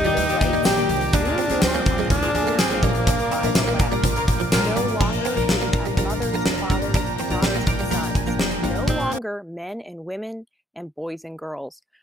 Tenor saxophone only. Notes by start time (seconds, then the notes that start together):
Already playing: D#4
0.65 G4
1.14 D4
1.62 C4
2.10 D4
2.59 C4
2.83 A#3
8.89 C4
9.13 A#3